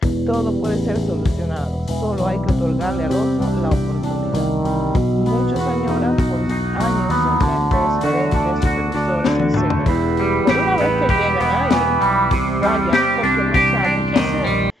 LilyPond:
<<
  \new Staff \with { instrumentName = "Transistor combo organ" } { \time 4/4 \key e \minor \tempo 4 = 98 << { r1 | r1 | r1 | r1 |
<b' e'' b''>1 | <d'' c'''>1 | } \\ { r1 | r1 | r1 | r1 |
g'1~ | g'1 | } >> }
  \new Staff \with { instrumentName = "Clean electric guitar" } { \time 4/4 \key e \minor e,8 g8 e'8 b8 e'8 b8 e8 g8 | c8 g8 g'8 d'8 g'8 d'8 ees8 g8 | b,8 b8 fis'8 dis'8 fis'8 dis'8 fis8 b8 | d8 a8 fis'8 d'8 fis'8 d'8 d8 a8 |
e,8 g8 g'8 b8 g'8 b8 e8 g8 | c8 g8 g'8 d'8 g'8 d'8 ees8 g8 | }
  \new Staff \with { instrumentName = "Synth drone" } { \clef bass \time 4/4 \key e \minor e,1~ | e,1~ | e,1~ | e,1 |
e,1~ | e,1 | }
  \new Staff \with { instrumentName = "Picked electric bass" } { \clef bass \time 4/4 \key e \minor e,,4 a,,8 a,,8 e,,8 e,,8 e,,8 b,,8 | c,8 c,8 c8 c,8 c,8 c,8 c,8 c,8 | b,,4 e,8 e,8 b,,8 b,,8 b,,8 dis,8 | d,8 d,8 d8 d,8 d,8 d,8 d,8 d,8 |
e,,4 a,,8 a,,8 e,,8 e,,8 e,,8 b,,8 | c,8 c,8 c8 c,8 c,8 c,8 c,8 ais,,8 | }
  \new DrumStaff \with { instrumentName = "Drums" } \drummode { \time 4/4 <hho bd>8 hho8 hho8 hho8 <hho bd>8 hho8 hho8 hho8 | <hho bd>8 hho8 hho8 hho8 <hho bd>8 hho8 hho8 hho8 | <hho bd>8 hho8 hho8 hho8 <hho bd>8 hho8 hho8 hho8 | <hho bd>8 <hho bd>8 hho8 <hho bd>8 <hho bd>8 hho8 sn16 tommh16 toml16 tomfh16 |
<hho bd>8 hho8 <hho sn>8 hho8 <hho bd>8 hho8 <hho sn>8 hho8 | <hho bd>8 hho8 <hho sn>8 hho8 <hho bd>8 hho8 <hho sn>8 hho8 | }
>>